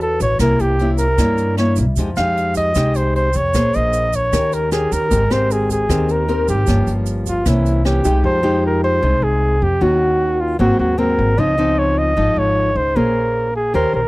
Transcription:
Already playing: E2 E3 C#4 F#4 B4
0.00 A4, closed hi-hat
0.20 A1 C#5, kick, closed hi-hat, shaker
0.39 C2 C3 A#3 C#4 E4 A#4, kick, cross-stick, closed hi-hat, shaker
0.59 C2 G4, closed hi-hat, shaker
0.79 A#3 C#4 E4, closed hi-hat
0.98 A#4, kick, closed hi-hat, shaker
1.18 G2 G3 A#3 C#4 E4, kick, cross-stick, closed hi-hat, shaker
1.38 closed hi-hat, shaker
1.57 A#3 C#4 E4 C#5, cross-stick, closed hi-hat
1.76 C2, kick, closed hi-hat, shaker
1.96 F2 F3 G#3 D#4 G4, kick, closed hi-hat, shaker
2.16 F2 G#3 D#4 G4 F5, cross-stick, closed hi-hat, shaker
2.37 closed hi-hat
2.55 D#5, kick, closed hi-hat, shaker
2.75 C2 C3 G#3 D#4 G4, kick, cross-stick, closed hi-hat, shaker
2.94 C5, closed hi-hat, shaker
3.16 C5, closed hi-hat
3.33 F2 C#5, kick, closed hi-hat, shaker
3.54 A#1 A#3 C#4 G#4 C5, kick, cross-stick, closed hi-hat, shaker
3.73 A#1 D#5, closed hi-hat, shaker
3.93 closed hi-hat, shaker
4.13 C#5, kick, closed hi-hat, shaker
4.33 D#2 D#3 C#4 G4 A#4, kick, cross-stick, closed hi-hat, shaker
4.52 A#4, closed hi-hat, shaker
4.71 C#4 G4 G#4 A#4, cross-stick, closed hi-hat, shaker
4.92 D#2 A#4, kick, closed hi-hat, shaker
5.10 G#1 G#3 C4 G4 A#4, kick, closed hi-hat, shaker
5.30 G#1 C4 G4 A#4 C5, cross-stick, closed hi-hat, shaker
5.50 G#4, closed hi-hat, shaker
5.70 G#4, kick, closed hi-hat, shaker
5.89 D#2 D#3 C4 G4 A#4, kick, cross-stick, closed hi-hat, shaker
6.09 A#4, closed hi-hat, shaker
6.28 C4 G4 A#4, closed hi-hat
6.48 G#1 G4, kick, closed hi-hat, shaker
6.67 G1 G2 F3 A#3 C#4, kick, cross-stick, closed hi-hat, shaker
6.87 G1, closed hi-hat, shaker
7.06 closed hi-hat, shaker
7.26 F4, kick, closed hi-hat, shaker
7.46 C2 C3 E3 A#3 C#4 E4, kick, cross-stick, closed hi-hat, shaker
7.66 closed hi-hat, shaker
7.85 E3 A#3 C#4 G4, cross-stick, closed hi-hat
8.04 C2 G#3 D#4 G4, kick, closed hi-hat, shaker
8.24 F2 F3 C5
8.43 G#3 D#4 G4
8.66 A#4
8.84 C5
9.02 C2 C3 G#3 D#4
9.22 C2 G#4
9.62 F2 G4
9.81 D#2 D#3 A#3 C#4 F#4
10.41 F4
10.59 G#1 G#2 F#3 A#3 C4 F#4
10.79 D#2 F#4
10.98 F#3 A#3 C4 A#4
11.19 G#1
11.38 C#2 C#3 F3 C4 D#4 D#5
11.58 F3 C4 D#4
11.78 C#5
11.98 D#5
12.17 G#1 G#2 F3 D#4
12.36 G#1 C#5
12.75 C#2 C5
12.96 A#1 A#3 C#4 G#4 A#4 C5
13.56 G#4
13.73 D#2 D#3 C#4 G4 A#4 C5
13.93 A#1 A#4

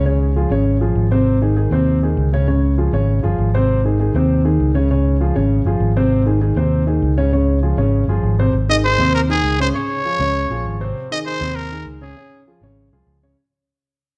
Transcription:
Already playing: C#2
0.05 C#3 C#4 C#5
0.36 F3 F4 G#4
0.50 G#1 C#3 C#4 C#5
0.81 F3 F4 G#4
0.95 G#1
1.11 C3 C4 C5
1.42 D#3 D#4 G#4
1.56 D#3 D#4 G#4
1.71 D#2 C3 C4 C5
2.03 D#3 D#4 G#4
2.17 C#2
2.33 C#3 C#4 C#5
2.48 C#3 C#4 C#5
2.78 F3 F4 G#4
2.93 G#1 C#3 C#4 C#5
3.23 G1 F3 F4 G#4
3.38 G#1
3.54 C3 C4 C5
3.85 D#3 D#4 G#4
4.00 D#3 D#4 G#4
4.15 D#2 C3 C4 C5
4.45 D#3 D#4 G#4
4.60 C#2
4.74 C#3 C#4 C#5
4.91 C#3 C#4 C#5
5.20 F3 F4 G#4
5.35 G#1 C#3 C#4 C#5
5.65 G1 F3 F4 G#4
5.80 G#1
5.96 C3 C4 C5
6.26 D#3 D#4 G#4
6.41 D#3 D#4 G#4
6.56 D#2 C3 C4 C5
6.87 D#3 D#4 G#4
7.02 C#2
7.17 C#3 C#4 C#5
7.33 C#3 C#4 C#5
7.62 F3 F4 G#4
7.77 G#1 C#3 C#4 C#5
8.08 G1 F3 F4 G#4
8.23 G#1
8.39 C3 C4 C5
8.53 G#1
8.69 D#3 D#4 G#4 D#5
8.85 D#3 D#4 G#4 C5
8.98 D#2 C3 C4 C5
9.15 A#4
9.30 D#3 D#4 G#4
9.43 C#2
9.60 C#3 C#4 C5 C#5
9.74 C#3 C#4 C#5
10.05 F3 F4 G#4
10.19 C#2 C#3 C#4 C#5
10.50 A#1 F3 F4 G#4
10.65 G#1
10.81 C3 C4 C5
11.11 D#3 D#4 G#4 D#5
11.26 D#3 D#4 G#4 C5
11.41 D#2 C3 C4 C5
11.56 A#4
11.72 D#3 D#4 G#4
11.85 C#2
12.01 C#3 C#4 G#4 C#5
12.17 C#3 C#4 C#5
12.47 F3 F4 G#4
12.61 G#1 C#3 C#4 C#5
12.92 C2 F3 F4 G#4
13.07 C#2
13.23 C#3 C#4 C#5

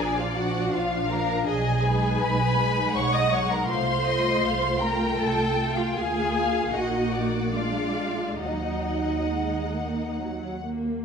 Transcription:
Already playing: A#1 F3 D4 G#4 D5
0.00 G#5
0.17 F4 F5
0.35 F3 D4 F#4 F#5
0.72 A#1 F4 F5
1.09 F3 D4 A#4 A#5
1.47 B1 G#4 D#5 G#5
1.83 G#3 D#4 B4
2.22 B1 B4 G#5 B5
2.57 G#3 D#4
2.94 B1 C#5 F#5 C#6
3.13 D#5 D#6
3.31 G#3 D#4 C#5 C#6
3.51 A#4 A#5
3.68 C2 A3 F4 C5 F5 C6
4.06 A3 F4 D#5
4.44 C2 F5
4.82 A3 F4 A#4 G5 A#5
5.20 C2 A4 A5
5.59 A3 F4
5.75 F4 F5
5.95 D2 A#3 F4 G#4 F5 G#5
6.36 F5
6.73 A#1 A#3 D#4 F#4 D#5 F#5
7.14 D5
7.54 G#3 D4 F4 F5
8.42 D#2 F#3 D#4 D#5 F#5
9.33 G#3
9.77 A#3
10.21 F#3
10.67 A#3

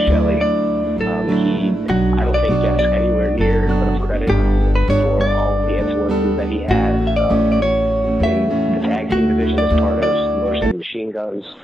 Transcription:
Already playing: D5
0.07 D2 D3 F#3 A3 D4
0.11 E4
0.38 F#3 A3 D4 E4 D5
0.83 A3 D4 E4
0.96 A1 F#3 A3 D4 E4
1.01 A4
1.28 D3 F#3 A3 D4 E4
1.57 F#3 A3 D4 E4
1.73 A3 D4 E4
1.88 B1 B2 F#3 B3 D4 F#4
2.19 F#3 B3 D4 F#4
2.34 D5
2.48 B1 B2 F#3 B3 D4 F#4
2.77 F#3 B3 D4 F#4 D5
3.23 B3 D4 F#4
3.37 F#1 F#3 B3 D4 F#4 A4
3.67 B2 F#3 B3 D4 F#4
3.96 F#3 B3 D4 F#4
4.12 B3 D4 F#4
4.27 G1 G3 B3 D4 G4 A4
4.58 G3 B3 D4 A4
4.75 B4
4.88 G1 G3 B3 D4 A4 C#5
5.03 B3 D4 A4
5.19 G3 B3 D4 A4 D5
5.64 B3 D4 A4
5.78 D2 G3 B3 D4 A4
6.09 G3 B3 D4 A4
6.38 G3 B3 D4 A4
6.53 B3 D4 A4
6.68 A1 A2 E3 A3 C#4 F#4
6.98 E3 A3 C#4 F#4
7.07 E5
7.16 D5
7.29 A1 A2 E3 A3 C#4 F#4
7.52 D5
7.60 E3 A3 C#4 F#4 C#5
8.04 A3 C#4 F#4
8.19 E2 E3 A3 C#4 F#4
8.23 E5
8.49 A2 E3 A3 C#4 F#4
8.79 E3 A3 C#4 F#4
8.94 A3 C#4 F#4
9.09 D2 D3 A3 E4 F#4
9.40 D3 A3 E4 F#4
9.58 D5
9.70 D2 D3 A3 E4 F#4
9.85 A3 E4 F#4
9.99 D3 A3 E4 F#4 D5
10.45 A3 E4 F#4
10.60 A1 D3 A3 E4 F#4 A4

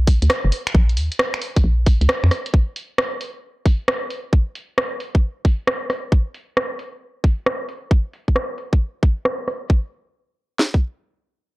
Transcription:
Already playing: B1
0.07 kick, open hi-hat
0.22 D2, closed hi-hat
0.30 cross-stick, closed hi-hat
0.45 F#1
0.52 open hi-hat
0.67 finger snap, closed hi-hat
0.75 A#1, kick
0.89 closed hi-hat
0.97 D#2, open hi-hat
1.12 closed hi-hat
1.19 cross-stick
1.34 finger snap, closed hi-hat
1.42 open hi-hat
1.56 kick, closed hi-hat
1.64 A#1
1.86 kick, open hi-hat
2.01 C#2, closed hi-hat
2.09 cross-stick, closed hi-hat
2.24 F2, finger snap
2.31 cross-stick, open hi-hat
2.46 closed hi-hat
2.54 kick
2.76 open hi-hat
2.98 cross-stick
3.21 open hi-hat
3.66 kick, open hi-hat
3.88 cross-stick
4.10 open hi-hat
4.33 kick
4.55 open hi-hat
4.78 cross-stick
5.00 open hi-hat
5.15 kick
5.45 kick, open hi-hat
5.67 cross-stick
5.90 cross-stick, open hi-hat
6.12 kick
6.34 open hi-hat
6.57 cross-stick
6.79 open hi-hat
7.24 kick, open hi-hat
7.46 cross-stick
7.69 open hi-hat
7.91 kick
8.13 open hi-hat
8.28 kick
8.36 cross-stick
8.58 open hi-hat
8.73 kick
9.03 kick
9.25 cross-stick
9.48 cross-stick, open hi-hat
9.70 kick
10.59 snare
10.74 kick

